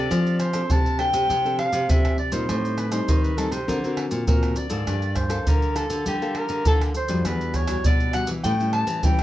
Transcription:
Already playing: C4 D4 A4 D5
0.11 F3, pandeiro, tamborim, maracas, surdo
0.26 pandeiro, maracas
0.40 C5, pandeiro, tamborim, maracas
0.53 C4 D4 A4, pandeiro, tamborim, maracas
0.70 C3 A5, pandeiro, maracas, surdo
0.86 pandeiro, maracas
0.99 C4 D4 A4 G5, pandeiro, tamborim
1.13 C3, pandeiro, maracas
1.29 C3 F3, pandeiro, maracas, surdo
1.45 C4 D4 A4, pandeiro, maracas
1.59 F5, pandeiro, tamborim
1.73 C3, pandeiro, maracas
1.89 C3 C4 D4 A4 E5, pandeiro, maracas, surdo
2.05 pandeiro, tamborim, maracas
2.18 D5, pandeiro
2.32 A#2 G3 C4 D#4 C5, pandeiro, maracas
2.49 A2, pandeiro, tamborim, maracas, surdo
2.65 pandeiro, maracas
2.78 B4, pandeiro, tamborim, maracas
2.92 G3 C4 D#4 C5, pandeiro, tamborim, maracas
3.08 A2 D#3, pandeiro, maracas, surdo
3.24 B4, pandeiro, maracas
3.37 G3 C4 D#4 A4, pandeiro, tamborim, maracas
3.52 C3 C5, pandeiro, maracas
3.68 D3 C4 F#4 A#4, pandeiro, maracas, surdo
3.84 C4 F#4 A#4, pandeiro, maracas
3.97 pandeiro, tamborim
4.11 A#2, pandeiro, maracas
4.27 A#2 D3 C4 F#4 A#4, pandeiro, maracas, surdo
4.43 pandeiro, tamborim, maracas
4.56 D5, pandeiro, maracas
4.70 G#2 A#3 F4 A4, pandeiro, maracas
4.86 G2 G3, pandeiro, tamborim, maracas, surdo
5.02 pandeiro, maracas
5.16 C5, pandeiro, tamborim, maracas, surdo
5.29 A#3 F4 A4, pandeiro, tamborim, maracas
5.46 D3 A#4, pandeiro, maracas, surdo
5.62 pandeiro, maracas
5.75 A#3 F4 A4, pandeiro, tamborim, maracas
5.90 D3, pandeiro, maracas
6.06 D3 G3 G4, pandeiro, maracas, surdo
6.22 A#3 F4 A4, pandeiro, maracas
6.35 A#4, pandeiro, tamborim
6.49 D3, pandeiro, maracas
6.65 D3 A#3 F4 A4, pandeiro, maracas, surdo
6.81 pandeiro, tamborim, maracas
6.95 C5, pandeiro, maracas
7.08 F2 G3 D4 F#4, pandeiro, maracas
7.25 E2 E3 B4, pandeiro, tamborim, maracas, surdo
7.41 pandeiro, maracas
7.54 C#5, pandeiro, tamborim, maracas, surdo
7.68 G3 D4 F#4, pandeiro, tamborim, maracas
7.84 B2 D5, pandeiro, maracas, surdo
8.00 pandeiro, maracas
8.13 G3 D4 F#4 F#5, pandeiro, tamborim, maracas
8.27 E3, pandeiro, maracas
8.44 A2 G3 C#4 E4 G5, pandeiro, maracas, surdo
8.60 G3 C#4 E4, pandeiro, maracas
8.73 A5, pandeiro, tamborim
8.87 E3, pandeiro, maracas
9.03 E3 G3 C#4 E4 G5, pandeiro, maracas, surdo
9.19 pandeiro, tamborim, maracas

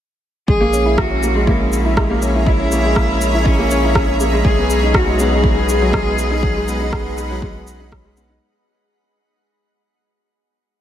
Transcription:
0.48 A#1 G#3 G#4 C#5 E5 A#5, kick
0.61 A#3
0.73 C#4, shaker
0.86 E4
0.98 F#4, kick, cross-stick
1.11 C#4
1.23 A#3, shaker
1.35 G#3
1.47 A#3 E4, kick
1.60 C#4
1.73 shaker
1.85 E4
1.97 G#3, kick, cross-stick
2.10 A#3
2.22 C#4, shaker
2.35 E4
2.46 E4, kick
2.60 C#4
2.72 A#3, shaker
2.84 G#3
2.96 A#3, kick, cross-stick
3.09 C#4
3.21 shaker
3.34 E4
3.45 G#3 C#4, kick
3.59 A#3
3.71 C#4, shaker
3.84 E4
3.95 kick, cross-stick
4.08 C#4
4.20 A#3, shaker
4.33 G#3
4.45 B1 G#3 G#4 D#5 F#5 B5, kick
4.58 B3
4.70 shaker
4.83 D#4
4.94 F#3 F#4, kick, cross-stick
5.07 G#3
5.19 B3 G#4, shaker
5.32 D#4
5.44 kick
5.57 B3
5.69 G#3, shaker
5.82 F#3
5.93 G#3, kick, cross-stick
6.06 B3
6.18 shaker
6.31 D#4
6.43 F#3, kick
6.56 G#3
6.68 B3, shaker
6.80 D#4
6.93 kick, cross-stick
7.06 B3
7.18 G#3, shaker
7.30 F#3
7.42 G#3, kick
7.55 B3
7.67 shaker
7.80 D#4
7.92 F#3, kick, cross-stick
8.04 G#3
8.17 B3, shaker
8.29 D#4

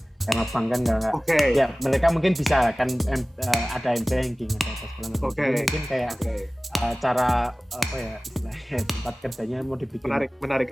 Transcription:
0.20 open hi-hat, udu, cabasa
0.32 finger snap, kick, open hi-hat, cabasa
0.48 open hi-hat, cabasa
0.74 open hi-hat, cabasa
0.86 kick, open hi-hat, cabasa
1.01 open hi-hat, cabasa
1.28 open hi-hat, cabasa
1.39 finger snap, kick, open hi-hat, cabasa
1.55 open hi-hat, cabasa
1.82 open hi-hat, cabasa
1.93 kick, open hi-hat, cabasa
2.08 open hi-hat, cabasa
2.35 open hi-hat, cabasa
2.46 finger snap, kick, open hi-hat, cabasa
2.62 open hi-hat, cabasa
2.89 open hi-hat, cabasa
3.00 kick, open hi-hat, cabasa
3.16 open hi-hat, cabasa
3.42 open hi-hat, udu, cabasa
3.54 finger snap, kick, open hi-hat, cabasa
3.69 open hi-hat, cabasa
3.96 open hi-hat, cabasa
4.07 kick, open hi-hat, cabasa
4.23 open hi-hat, cabasa
4.50 open hi-hat, udu, cabasa
4.61 finger snap, kick, open hi-hat, cabasa
4.76 open hi-hat, cabasa
5.03 open hi-hat, cabasa
5.15 kick, cabasa
5.30 cabasa
5.57 cabasa
5.68 finger snap, kick, cabasa
5.84 cabasa
6.10 cabasa
6.22 kick, cabasa
6.37 cabasa
6.64 cabasa
6.75 finger snap, kick, cabasa
6.91 cabasa
7.18 cabasa
7.29 kick, cabasa
7.45 cabasa
7.71 cabasa
7.82 finger snap, kick, cabasa
7.98 cabasa
8.25 cabasa
8.36 kick, cabasa
8.52 cabasa
8.78 udu, cabasa
8.90 finger snap, kick, cabasa
9.05 cabasa
9.32 cabasa

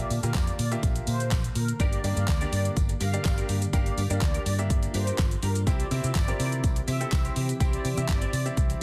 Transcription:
Already playing: D3 A#3 F4 G4 E5 A5
0.10 A#2, open hi-hat, tambourine, shaker
0.23 A#2 A#3 F4 G4 A#4 F5, closed hi-hat, shaker
0.34 F2 D5, kick, snare, clap, closed hi-hat, tambourine, shaker
0.47 closed hi-hat, shaker
0.59 A#2 D5, open hi-hat, tambourine, shaker
0.71 A#3 F4 G4 E5, closed hi-hat, shaker
0.83 A#1, kick, closed hi-hat, tambourine, shaker
0.96 closed hi-hat, shaker
1.07 A#2 C5, open hi-hat, tambourine, shaker
1.20 closed hi-hat, shaker
1.31 A#1, kick, snare, clap, closed hi-hat, tambourine, shaker
1.44 closed hi-hat, shaker
1.55 A#2 A#4, open hi-hat, tambourine, shaker
1.68 closed hi-hat, shaker
1.79 G1 A#3 D4 G4 A#4 D5, kick, closed hi-hat, tambourine, shaker
1.93 D5, closed hi-hat, shaker
2.04 G2 A#3 D4 G4 A#4 D5, open hi-hat, tambourine, shaker
2.17 G2 D4 G4 A#4 F5, closed hi-hat, shaker
2.28 D2 D5, muted clean electric guitar stroke, kick, snare, clap, closed hi-hat, tambourine, shaker
2.41 A#3 D4 G4 A#4 D5, closed hi-hat, shaker
2.52 G2 D4 G4 A#4 D5, open hi-hat, tambourine, shaker
2.65 muted clean electric guitar stroke, closed hi-hat, shaker
2.76 G1, muted clean electric guitar stroke, kick, closed hi-hat, tambourine, shaker
2.89 muted clean electric guitar stroke, closed hi-hat, shaker
3.00 G2 D4 G4 A#4 F5, open hi-hat, tambourine, shaker
3.13 A#3 D4 G4 A#4 D5, closed hi-hat, shaker
3.25 G1 A#3 D4 G4 D5, muted clean electric guitar stroke, kick, snare, clap, closed hi-hat, tambourine, shaker
3.37 D4 G4 A#4, closed hi-hat, shaker
3.49 G2 D4 G4 A#4, open hi-hat, tambourine, shaker
3.62 muted clean electric guitar stroke, closed hi-hat, shaker
3.73 G1 A#3 D4 F4 G4 A#4 F5, kick, closed hi-hat, tambourine, shaker
3.86 D5, closed hi-hat, shaker
3.97 G2 D4 G4 A#4, open hi-hat, tambourine, shaker
4.10 G2 A#3 D4 G4 A#4 D5 F5, closed hi-hat, shaker
4.21 D2 D5, muted clean electric guitar stroke, kick, snare, clap, closed hi-hat, tambourine, shaker
4.34 D4 G4 A#4, closed hi-hat, shaker
4.46 G2 D4 G4 A#4 D5, open hi-hat, tambourine, shaker
4.59 A#3 D4 G4 E5, muted clean electric guitar stroke, closed hi-hat, shaker
4.70 G1, muted clean electric guitar stroke, kick, closed hi-hat, shaker
4.83 muted clean electric guitar stroke, closed hi-hat, shaker
4.94 G2 D4 G4 A#4 C5, open hi-hat, tambourine, shaker
5.07 D4 G4 A#4, closed hi-hat, shaker
5.18 G1, kick, snare, clap, closed hi-hat, tambourine, shaker
5.31 muted clean electric guitar stroke, closed hi-hat, shaker
5.42 G2 D4 G4 A#4, open hi-hat, shaker
5.55 muted clean electric guitar stroke, closed hi-hat, shaker
5.67 C2 E3 C4 E4 G4 C5 E5, kick, closed hi-hat, tambourine, shaker
5.80 D5, closed hi-hat, shaker
5.91 C3 C4 E4 G4 C5 E5, open hi-hat, tambourine, shaker
6.04 C3 E4 G4 C5 E5, closed hi-hat, shaker
6.15 G1 D5, kick, snare, clap, closed hi-hat, tambourine, shaker
6.28 C4 E4 G4 A#4 C5, closed hi-hat, shaker
6.39 C3 E4 G4 C5 D5, open hi-hat, tambourine, shaker
6.52 muted clean electric guitar stroke, closed hi-hat, shaker
6.63 C2, muted clean electric guitar stroke, kick, closed hi-hat, tambourine, shaker
6.76 muted clean electric guitar stroke, closed hi-hat, shaker
6.88 C3 E4 G4 C5 E5, open hi-hat, tambourine, shaker
7.00 C4 E4 G4 A4 C5, closed hi-hat, shaker
7.12 C2 C4 E4 G4 E5, muted clean electric guitar stroke, kick, snare, clap, closed hi-hat, tambourine, shaker
7.25 E4 G4 C5, closed hi-hat, shaker
7.36 C3 E4 G4 C5, open hi-hat, shaker
7.49 muted clean electric guitar stroke, closed hi-hat, shaker
7.60 C2 C4 E4 G4 C5 E5, kick, closed hi-hat, tambourine, shaker
7.73 D5, closed hi-hat, shaker
7.84 C3 E4 G4 C5, open hi-hat, tambourine, shaker
7.97 C3 C4 E4 G4 C5 E5, closed hi-hat, shaker
8.09 G1 D5, muted clean electric guitar stroke, kick, snare, clap, closed hi-hat, tambourine, shaker
8.21 E4 G4 C5, closed hi-hat, shaker
8.33 C3 E4 G4 C5 D5, open hi-hat, tambourine, shaker
8.46 C4 E4 G4 E5, muted clean electric guitar stroke, closed hi-hat, shaker
8.57 C2, muted clean electric guitar stroke, kick, closed hi-hat, tambourine, shaker
8.70 muted clean electric guitar stroke, closed hi-hat, shaker

